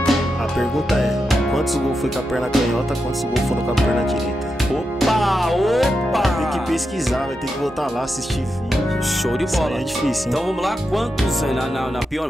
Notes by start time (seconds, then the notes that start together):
Already playing: C#3 F3 G#3 C#4 F4 G#4 C#5
0.06 F1, snare, clap, ride
0.48 G#5, ride
0.89 C2 D#5, kick, ride
1.29 C#2 C#3 F3 G#3 C#4 F4 G#4 F5 G#5, kick, closed hi-hat
1.34 C#5
1.72 closed hi-hat
2.12 closed hi-hat
2.54 A#1, snare, clap, closed hi-hat
2.95 closed hi-hat
3.36 C2, kick, closed hi-hat
3.75 C#2 C#3 G#3 F4, kick, closed hi-hat
3.80 D#5
4.19 closed hi-hat
4.60 kick, closed hi-hat
5.01 A#1, snare, clap, closed hi-hat
5.42 F5, closed hi-hat
5.63 A#4 D#5
5.83 C2 G#3 C4 F4 C5 F5 A#5, kick, closed hi-hat
6.04 D#5 G#5
6.22 C#2 C#3 F3 G#3 C4 F4, kick, closed hi-hat
6.26 C4 G#4 C5
6.66 closed hi-hat
7.06 A#4, kick, closed hi-hat
7.47 C4 F4 G#4, cross-stick, closed hi-hat
7.89 closed hi-hat
8.30 F#1, kick, closed hi-hat
8.69 G#1 G#2 F#3 G#3 C#4 D#4 F#4 G#4, kick, closed hi-hat
8.73 F#3 C5
8.81 C#5
9.13 closed hi-hat
9.53 kick, closed hi-hat
9.95 F#3 D#4, cross-stick, closed hi-hat
10.36 closed hi-hat
10.77 G#1, closed hi-hat
10.82 G#3 C#4 F4
11.17 A#1 A#2 F3 G#3 A#3 C#4 F4 G#4, kick, closed hi-hat
11.23 A#4
11.61 closed hi-hat
12.01 closed hi-hat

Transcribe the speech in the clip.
A pergunta é: quantos gols foi com a perna canhota, quantos gols foram com a perna direita? Opa, opa! Vai ter que pesquisar, vai ter que voltar lá, assistir vídeo. Show de Isso bola. aí é difícil, hein? Então vamos lá, quantos na, na, na Pioneer?